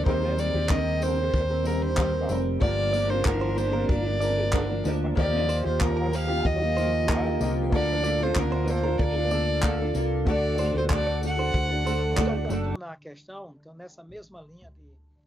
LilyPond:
<<
  \new Staff \with { instrumentName = "Clean electric guitar" } { \time 4/4 \key g \minor \tempo 4 = 94 r1 | r8 d''16 r8 c''16 r16 bes'8 r16 d''16 r4 r16 | r8 c''16 r8 bes'16 r16 g'8 r16 c''16 r16 bes'8. r16 | r8 d''16 r8 c''16 r16 bes'8 r16 d''16 r4 r16 |
r8 c''16 r8 d''16 r16 c''8 r16 c''16 r16 d''8. r16 | }
  \new Staff \with { instrumentName = "Violin" } { \time 4/4 \key g \minor c''8 d''8 ees''8 c''4 bes'16 c''8. r8 | d''8. c''16 bes'8 c''8 d''4. r8 | d''8. c''16 bes'8 f''8 ees''4. r8 | d''8. c''16 bes'8 c''8 d''4. r8 |
d''8. c''16 d''8 fis''2 r8 | }
  \new Staff \with { instrumentName = "Upright piano" } { \time 4/4 \key g \minor <bes ees' g' c''>1 | <a bes f' g' d''>1 | <bes ees' f' g'>2.~ <bes ees' f' g'>8 <bes f' g' ees''>8 | <bes f' d'' a''>1 |
<a d' fis' d''>1 | }
  \new Staff \with { instrumentName = "Steel-string acoustic guitar" } { \time 4/4 \key g \minor <ees g c' g' bes'>16 <c' g' bes'>16 <g c' g' bes'>16 <c' g' bes'>16 <ees g c' g' bes'>8 <g c' g' bes'>16 <c' g' bes'>8 <c' g' bes'>16 <g c' g' bes'>8 <ees g c' g' bes'>16 <c' g' bes'>16 <g c' g' bes'>8 | <g, d f bes d' bes'>8 <f bes d' bes'>16 <f bes d' bes'>16 <g, d f bes d' bes'>8 <f bes d' bes'>16 <f bes d' bes'>8 <f bes d' bes'>16 <f bes d' bes'>8 <g, d f bes d' bes'>16 <f bes d' bes'>16 <f bes d' bes'>8 | <ees f bes f' g'>8 <f bes f' g'>16 <bes f' g'>16 <ees f bes f' g'>8 <f bes f' g'>16 <bes f' g'>8 <bes f' g'>16 <f bes f' g'>8 <ees f bes f' g'>16 <bes f' g'>16 <f bes f' g'>8 | <d bes d' f' a'>8 <bes d' f' a'>16 <d' f' a'>16 <d bes d' f'>8 <bes d' f' a'>16 <d' f' a'>8 <d' f' a'>16 <bes d' f' a'>8 <d bes d' f' a'>16 <d' f' a'>16 <bes d' f' a'>8 |
<d a d' fis' a'>8 <a d' fis' a'>16 <d' fis' a'>16 <d a d' fis' a'>8 <a d' fis' a'>16 <d' fis' a'>8 <d' fis' a'>16 <a d' fis' a'>8 <d a d' fis' a'>16 <d' fis' a'>16 <a d' fis' a'>8 | }
  \new Staff \with { instrumentName = "Fingered electric bass" } { \clef bass \time 4/4 \key g \minor ees,8. ees,4~ ees,16 ees,4. f,,8 | g,,4 g,,4 g,,4. d,8 | ees,8. ees,4~ ees,16 ees,4. c,8 | d,4 d,4 d,4. c,8 |
d,8. d,4~ d,16 d,4. fis,,8 | }
  \new DrumStaff \with { instrumentName = "Drums" } \drummode { \time 4/4 bd8 tamb8 <hc bd>8 tamb8 bd8 tamb8 <hc bd>8 tamb8 | bd8 tamb8 <hc bd>8 tamb8 bd8 tamb8 <hc bd>8 tamb8 | bd8 tamb8 <hc bd>8 tamb8 bd8 tamb8 <hc bd>8 tamb8 | bd8 tamb8 <hc bd>8 tamb8 bd8 tamb8 <hc bd>8 tamb8 |
bd8 tamb8 <hc bd>8 tamb8 bd8 tamb8 <hc bd>8 tamb8 | }
>>